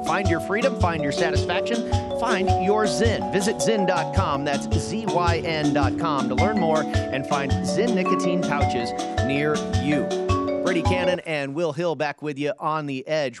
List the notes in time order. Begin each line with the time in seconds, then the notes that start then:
Already playing: B4 F#5
0.06 E4, shekere
0.25 E5, shekere
0.62 F#3 A4, shekere
0.81 shekere
0.99 D5
1.17 F#4, shekere
1.36 G#4, shekere
1.55 D5
1.73 B3, shekere
1.92 G#5, shekere
2.10 C#5
2.29 F#4, shekere
2.47 F#5, shekere
2.84 B3 D5, shekere
3.05 shekere
3.21 G#5
3.40 B4, shekere
3.60 C#5
3.78 G#5
3.97 D3, shekere
4.15 B4, shekere
4.34 E4
4.53 A3, shekere
4.71 A4, shekere
5.08 D3 F#4, shekere
5.27 shekere
5.46 B4
5.63 D4, shekere
5.82 E4, shekere
6.01 B4
6.19 A3, shekere
6.38 A3 F#5, shekere
6.56 B4
6.75 E4, shekere
6.94 A4 E5, shekere
7.13 D5
7.31 F#3 A4, shekere
7.49 F#3, shekere
7.68 D5
7.87 F#4, shekere
8.05 C#4 G#4
8.24 C#5 D5
8.43 A3, shekere
8.61 A3 F#5, shekere
8.80 B4
8.99 E4, shekere
9.18 A4 E5, shekere
9.36 D5
9.54 F#3 A4, shekere
9.73 F#3, shekere
9.92 A4 D5
10.11 F#4, shekere
10.29 C#4 G#4, shekere
10.48 C#5 D5
10.66 B3, shekere
10.85 B3 G#5, shekere
11.03 C#5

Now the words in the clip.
Find your freedom, find your satisfaction, find your Zyn. Visit Zyn.com. That's Z ZYN.com to learn more and find Zyn nicotine pouches near you. Brady Kannon and Will Hill back with you on the edge.